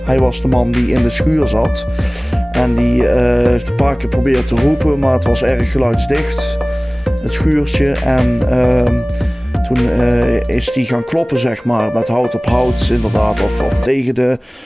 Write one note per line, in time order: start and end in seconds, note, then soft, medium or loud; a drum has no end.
0.00 0.17 A#1 loud
0.07 0.49 A#4 medium
0.18 0.51 A#1 loud
0.18 kick loud
0.52 0.87 A#1 loud
0.52 0.94 C5 medium
0.52 kick medium
0.75 clap loud
0.86 0.97 A1 loud
0.97 1.19 A#1 loud
0.97 1.17 D5 medium
0.97 kick medium
0.97 clap loud
1.20 1.41 A#1 loud
1.20 1.40 C5 medium
1.20 kick medium
1.42 1.64 A#1 loud
1.42 1.62 D5 medium
1.65 1.87 A#1 loud
1.65 2.29 D5 loud
1.65 kick loud
1.87 1.98 A#1 loud
1.99 2.23 A#1 loud
1.99 kick medium
2.21 2.32 D2 loud
2.33 3.41 A#1 loud
2.33 2.53 F5 medium
2.33 kick medium
2.55 2.75 A#4 medium
2.55 clap loud
2.78 2.98 D5 medium
3.00 3.43 D5 medium
3.45 3.69 A#1 loud
3.45 3.66 C5 medium
3.45 kick loud
3.67 3.79 A#2 loud
3.67 4.10 A#4 medium
3.79 4.12 A#1 loud
3.79 kick loud
4.13 4.48 A#1 loud
4.13 4.56 C5 medium
4.13 kick medium
4.36 clap loud
4.47 4.58 A1 loud
4.58 4.80 A#1 loud
4.58 4.78 D5 medium
4.58 kick medium
4.58 clap loud
4.80 5.02 A#1 loud
4.80 5.00 C5 medium
4.80 kick loud
5.03 5.25 F2 loud
5.03 5.23 D5 medium
5.26 5.47 A#1 loud
5.26 5.89 D5 loud
5.26 kick loud
5.26 closed hi-hat medium
5.37 closed hi-hat medium
5.48 5.59 A#1 loud
5.48 closed hi-hat medium
5.59 5.84 A1 loud
5.59 kick loud
5.59 closed hi-hat medium
5.71 closed hi-hat medium
5.82 5.93 A#2 loud
5.93 7.02 A#1 loud
5.93 6.13 F5 medium
5.93 kick medium
5.93 closed hi-hat medium
6.05 closed hi-hat medium
6.16 6.36 A#4 medium
6.16 clap loud
6.16 closed hi-hat medium
6.27 closed hi-hat medium
6.38 6.58 D5 medium
6.38 closed hi-hat medium
6.50 closed hi-hat medium
6.61 7.03 D5 medium
6.61 closed hi-hat medium
6.84 closed hi-hat medium
6.91 closed hi-hat medium
6.99 closed hi-hat medium
7.06 7.39 A#1 loud
7.06 7.26 C5 medium
7.06 kick loud
7.06 closed hi-hat medium
7.17 closed hi-hat medium
7.28 7.71 A#4 medium
7.28 closed hi-hat medium
7.40 7.73 A#1 loud
7.40 kick loud
7.40 closed hi-hat soft
7.51 closed hi-hat medium
7.74 8.09 A#1 loud
7.74 8.16 C5 medium
7.74 kick loud
7.74 open hi-hat medium
7.85 closed hi-hat medium
7.96 clap loud
7.96 closed hi-hat medium
8.08 8.18 A1 loud
8.08 closed hi-hat medium
8.19 8.41 A#1 loud
8.19 8.39 D5 medium
8.19 kick medium
8.19 clap loud
8.19 closed hi-hat medium
8.30 closed hi-hat medium
8.42 8.63 A#1 loud
8.42 8.62 C5 medium
8.42 kick loud
8.42 closed hi-hat medium
8.64 8.86 A#1 loud
8.64 8.84 D5 medium
8.64 closed hi-hat medium
8.72 closed hi-hat medium
8.79 closed hi-hat medium
8.87 9.08 A#1 loud
8.87 9.50 D5 loud
8.87 kick loud
8.87 closed hi-hat medium
8.98 closed hi-hat medium
9.09 9.20 A#1 loud
9.09 closed hi-hat medium
9.20 9.45 A#1 loud
9.20 kick loud
9.20 closed hi-hat medium
9.32 closed hi-hat medium
9.43 9.54 D2 loud
9.54 10.63 A#1 loud
9.54 9.74 F5 medium
9.54 kick loud
9.54 closed hi-hat medium
9.66 closed hi-hat medium
9.77 9.97 A#4 medium
9.77 clap loud
9.77 closed hi-hat medium
9.88 closed hi-hat medium
9.99 10.20 D5 medium
9.99 closed hi-hat medium
10.11 closed hi-hat medium
10.22 10.64 D5 medium
10.22 closed hi-hat medium
10.45 closed hi-hat medium
10.52 closed hi-hat medium
10.60 closed hi-hat medium
10.67 10.87 C5 medium
10.89 11.32 A#4 medium
11.35 11.77 C5 medium
11.80 12.00 D5 medium
12.02 12.22 C5 medium
12.24 12.45 D5 medium
12.48 12.69 A#1 loud
12.48 13.86 D3 medium
12.48 13.86 A#3 medium
12.48 13.86 F4 medium
12.48 13.11 D5 loud
12.48 kick loud
12.48 closed hi-hat medium
12.48 crash loud
12.48 downlifter medium
12.59 closed hi-hat medium
12.70 12.81 A#1 loud
12.70 closed hi-hat medium
12.81 13.05 A1 loud
12.81 kick loud
12.81 closed hi-hat medium
12.93 closed hi-hat medium
13.04 13.15 A#2 loud
13.15 13.69 A#1 loud
13.15 13.35 F5 medium
13.15 kick loud
13.15 closed hi-hat medium
13.27 closed hi-hat medium
13.38 13.58 A#4 medium
13.38 clap loud
13.38 closed hi-hat medium
13.49 closed hi-hat medium
13.60 13.80 D5 medium
13.60 closed hi-hat medium
13.71 13.86 A#1 loud
13.71 kick loud
13.71 closed hi-hat medium
13.83 13.86 D5 medium
13.83 closed hi-hat medium